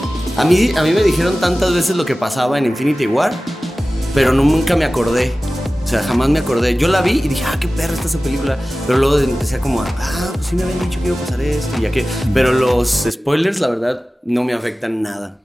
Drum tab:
CC |------------------------------------------------|------------------------------------------------|x-----------------------------------------------|------------------------------------------------|
HH |------o-----------o-----------o-----------o-----|------------------------------------------------|------o-----------o-----------o-----------o-----|------o-----------o-----------o-----------o-----|
SH |x-----x--x--x-----x--x--x-----x--x--x-----x--x--|------------------------------------------------|x-----x--x--x-----x--x--x-----x--x--x-----x--x--|x-----x--x--x-----x--x--x-----x--x--x-----x--x--|
CP |------------------------------------------------|------------------------------------------------|------------x-----------------------x-----------|------------x-----------------------x-----------|
SD |o--o--o--o--o--o--o--o--o--o--o--o--o--o--o--o--|------------------------------------o---o---o---|------------------------------------------------|------------------------------------------------|
BD |o-----------o-----------o-----------o-----------|------------------------------------------------|o-----------o-----------o-----------o-----------|o-----------o-----------o-----------o-----------|

CC |------------------------------------------------|------------------------------------------------|------------------------------------------------|
HH |------o-----------o-----------o-----------o-----|------o-----------o-----------o-----------o-----|------o-----------o-----------o-----------o-----|
SH |x-----x--x--x-----x--x--x-----x--x--x-----x--x--|x-----x--x--x-----x--x--x-----x--x--x-----x--x--|x-----x--x--x-----x--x--x-----x--x--x-----x--x--|
CP |------------x-----------------------x-----------|------------x--------------x--------x-----------|------------x-----------------------x-----------|
SD |------------------------------------------------|------------------------------------------------|------------------------------------------------|
BD |o-----------o-----------o-----------o-----------|o-----------o-----------o-----------o-----------|o-----------o-----------o-----------o-----------|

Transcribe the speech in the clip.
A mí, a mí me dijeron tantas veces lo que pasaba en Infinity War, pero no, nunca me acordé. O sea, jamás me acordé. Yo la vi y dije, ah, qué perra está esa película. Pero luego empecé a como, ah, pues sí me habían dicho que iba a pasar esto y ya que. Pero los spoilers, la verdad, no me afectan nada.